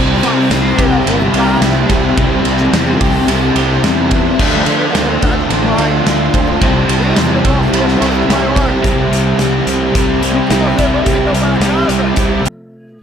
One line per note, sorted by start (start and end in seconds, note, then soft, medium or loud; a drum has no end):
0.00 0.17 C2 loud
0.00 0.51 C3 loud
0.00 1.31 E3 loud
0.00 0.23 G3 loud
0.00 0.20 C4 loud
0.00 0.44 C4 medium
0.00 1.31 E4 loud
0.00 4.35 G4 medium
0.00 4.35 E5 medium
0.00 2.14 B5 medium
0.00 8.81 C6 medium
0.20 0.45 C3 medium
0.20 0.53 G3 medium
0.20 0.53 C4 medium
0.20 ride medium
0.50 0.72 C2 medium
0.50 1.05 C3 medium
0.50 0.79 G3 medium
0.50 0.77 C4 medium
0.50 snare loud
0.50 ride loud
0.77 1.00 C2 medium
0.77 1.05 G3 medium
0.77 1.08 C4 medium
0.77 1.32 G4 medium
0.77 kick medium
0.77 ride medium
1.05 1.28 G1 medium
1.05 1.58 C3 medium
1.05 1.34 G3 loud
1.05 1.32 C4 loud
1.05 1.61 E4 medium
1.05 ride loud
1.32 1.56 C2 medium
1.32 1.60 E3 medium
1.32 1.60 G3 medium
1.32 1.62 C4 medium
1.32 1.59 E4 medium
1.32 2.72 G4 medium
1.32 ride medium
1.36 1.59 C3 medium
1.59 1.83 C2 medium
1.59 2.14 C3 medium
1.59 2.15 E3 medium
1.59 1.89 G3 medium
1.59 1.86 C4 medium
1.59 3.00 E4 medium
1.59 snare loud
1.59 ride loud
1.64 2.16 E4 medium
1.87 2.11 C2 medium
1.87 2.16 G3 medium
1.87 2.19 C4 medium
1.87 kick medium
1.87 ride medium
2.15 2.39 C2 loud
2.15 2.68 C3 medium
2.15 3.54 E3 medium
2.15 2.44 G3 medium
2.15 2.41 C4 loud
2.15 8.81 A5 medium
2.15 kick loud
2.15 ride loud
2.20 3.55 E4 loud
2.41 2.67 C2 medium
2.41 2.72 C4 medium
2.41 ride medium
2.45 2.70 G3 medium
2.69 2.95 E2 medium
2.69 3.26 C3 medium
2.69 3.00 G3 medium
2.69 2.97 C4 medium
2.73 snare loud
2.73 ride loud
2.98 3.23 C2 medium
2.98 3.28 G3 medium
2.98 3.30 C4 medium
2.98 3.55 G4 medium
2.98 kick medium
2.98 ride medium
3.27 3.50 C2 medium
3.27 3.83 C3 medium
3.27 3.57 G3 loud
3.27 3.55 C4 loud
3.27 3.82 E4 medium
3.27 ride loud
3.55 3.78 C2 medium
3.55 3.83 E3 medium
3.55 3.84 G3 medium
3.55 3.86 C4 medium
3.55 3.82 E4 medium
3.55 4.39 G4 medium
3.55 ride medium
3.60 3.82 C3 medium
3.83 4.27 E2 medium
3.83 4.37 C3 medium
3.83 4.38 E3 medium
3.83 4.15 G3 medium
3.83 4.13 C4 medium
3.83 4.39 E4 medium
3.83 snare loud
3.83 ride medium
4.11 4.39 B3 medium
4.11 4.43 C4 medium
4.11 kick medium
4.11 ride medium
4.16 4.39 G3 medium
4.39 4.61 D2 loud
4.39 4.94 D3 loud
4.39 4.66 F3 medium
4.39 4.70 A3 loud
4.39 6.60 F4 medium
4.39 5.75 F4 loud
4.39 6.59 D5 medium
4.39 kick loud
4.39 crash loud
4.43 4.66 D4 loud
4.66 4.89 D3 medium
4.66 6.06 F3 medium
4.66 4.97 D4 medium
4.66 ride medium
4.70 4.97 A3 medium
4.94 5.17 D2 medium
4.94 5.48 D3 medium
4.94 5.26 A3 medium
4.94 6.33 C4 medium
4.94 5.22 D4 medium
4.94 snare loud
4.94 ride loud
5.22 5.44 D2 loud
5.22 5.52 D4 medium
5.22 5.75 A4 medium
5.22 kick medium
5.22 ride medium
5.27 5.50 A3 medium
5.49 5.72 A1 loud
5.49 6.03 D3 medium
5.49 5.78 A3 loud
5.49 6.04 D4 medium
5.49 ride medium
5.53 5.76 D4 loud
5.76 6.00 D2 medium
5.76 6.04 A3 medium
5.76 6.06 D4 medium
5.76 6.03 F4 medium
5.76 6.60 A4 medium
5.76 ride medium
5.80 6.03 D3 medium
6.04 6.28 D2 medium
6.04 6.59 D3 medium
6.04 6.35 A3 medium
6.04 6.61 D4 medium
6.04 6.31 D4 medium
6.04 snare loud
6.04 ride loud
6.09 6.61 F4 medium
6.32 6.56 D2 medium
6.32 6.61 A3 medium
6.32 7.16 C4 medium
6.32 6.59 D4 medium
6.32 kick medium
6.32 ride medium
6.60 6.84 C2 medium
6.60 7.15 C3 medium
6.60 7.99 E3 loud
6.60 6.90 G3 medium
6.60 6.88 G3 medium
6.60 6.87 C4 loud
6.60 8.82 E5 medium
6.60 kick loud
6.60 ride loud
6.64 7.99 E4 loud
6.64 8.82 G4 medium
6.88 7.11 C2 medium
6.88 8.28 G3 medium
6.88 7.17 G3 medium
6.88 7.17 C4 medium
6.88 ride medium
7.16 7.40 E2 medium
7.16 7.71 C3 medium
7.16 7.46 G3 medium
7.16 8.54 C4 medium
7.16 7.43 C4 medium
7.16 snare loud
7.16 ride loud
7.44 7.67 C2 medium
7.44 7.72 G3 medium
7.44 7.73 C4 medium
7.44 8.00 A4 medium
7.44 kick medium
7.44 ride medium
7.72 7.95 C2 medium
7.72 8.26 C3 loud
7.72 8.02 G3 loud
7.72 7.99 C4 loud
7.72 8.26 E4 medium
7.72 ride loud
7.88 snare soft
8.00 8.23 C2 medium
8.00 8.28 E3 medium
8.00 8.27 G3 medium
8.00 8.29 C4 medium
8.00 8.26 E4 medium
8.00 8.84 A4 medium
8.00 ride medium
8.04 8.27 C3 medium
8.27 8.72 C2 medium
8.27 8.82 C3 medium
8.27 8.83 E3 medium
8.27 8.58 G3 medium
8.27 8.54 C4 medium
8.27 8.83 E4 medium
8.27 snare loud
8.27 ride medium
8.32 8.84 E4 medium
8.55 8.83 G3 medium
8.55 8.82 C4 medium
8.55 8.83 C4 medium
8.55 kick medium
8.55 ride medium
8.83 9.06 C2 loud
8.83 9.39 C3 medium
8.83 9.39 E3 medium
8.83 9.38 G3 medium
8.83 9.41 G3 loud
8.83 9.42 C4 medium
8.83 12.48 G4 medium
8.83 12.48 E5 medium
8.83 12.48 B5 medium
8.83 11.04 C6 medium
8.83 kick loud
8.83 closed hi-hat medium
8.87 9.42 E4 loud
9.10 9.33 C2 medium
9.10 9.38 C3 medium
9.10 9.38 G3 medium
9.10 9.39 C4 medium
9.10 closed hi-hat medium
9.39 9.61 C2 medium
9.39 9.95 C3 medium
9.39 9.94 E3 medium
9.39 10.79 G3 medium
9.39 9.96 G3 medium
9.39 9.99 C4 medium
9.39 9.97 E4 medium
9.39 snare loud
9.39 closed hi-hat medium
9.66 9.89 C2 medium
9.66 9.92 C3 medium
9.66 9.93 G3 medium
9.66 9.94 C4 loud
9.66 closed hi-hat medium
9.95 10.39 C2 medium
9.95 10.49 C3 medium
9.95 10.49 E3 medium
9.95 10.24 G3 medium
9.95 10.21 C4 loud
9.95 10.77 E4 medium
9.95 10.53 E4 loud
9.95 kick loud
9.95 closed hi-hat medium
9.99 10.23 C4 loud
10.21 10.47 C3 medium
10.21 10.47 G3 loud
10.21 10.52 C4 medium
10.21 11.62 G4 medium
10.21 closed hi-hat medium
10.26 10.51 G3 medium
10.50 10.72 C2 medium
10.50 11.06 C3 medium
10.50 11.05 E3 medium
10.50 11.08 G3 medium
10.50 11.10 C4 medium
10.50 11.08 E4 medium
10.50 snare loud
10.50 closed hi-hat medium
10.77 11.01 C2 medium
10.77 11.04 C3 medium
10.77 11.04 G3 medium
10.77 11.06 C4 medium
10.77 12.16 E4 medium
10.77 kick medium
10.77 snare soft
10.77 closed hi-hat medium
11.05 11.29 C2 loud
11.05 11.60 C3 medium
11.05 11.59 E3 medium
11.05 11.61 G3 medium
11.05 11.33 C4 loud
11.05 12.48 D6 medium
11.05 kick loud
11.05 closed hi-hat loud
11.09 11.62 G3 loud
11.09 11.63 C4 medium
11.09 11.63 E4 loud
11.33 11.55 C2 medium
11.33 11.59 C3 medium
11.33 11.60 G3 medium
11.33 11.61 C4 medium
11.33 closed hi-hat medium
11.60 11.83 C2 medium
11.60 12.15 C3 medium
11.60 12.16 E3 medium
11.60 12.48 G3 medium
11.60 12.17 G3 medium
11.60 12.19 C4 medium
11.60 12.18 E4 medium
11.60 snare loud
11.60 closed hi-hat loud
11.88 12.11 C2 medium
11.88 12.16 C3 loud
11.88 12.16 G3 loud
11.88 12.18 C4 loud
11.88 closed hi-hat medium
12.16 12.39 C2 medium
12.16 12.48 C3 loud
12.16 12.48 E3 medium
12.16 12.45 G3 medium
12.16 12.43 C4 loud
12.16 12.48 E4 medium
12.16 12.48 E4 loud
12.16 kick loud
12.16 closed hi-hat loud
12.43 12.48 C2 medium
12.43 12.48 C4 medium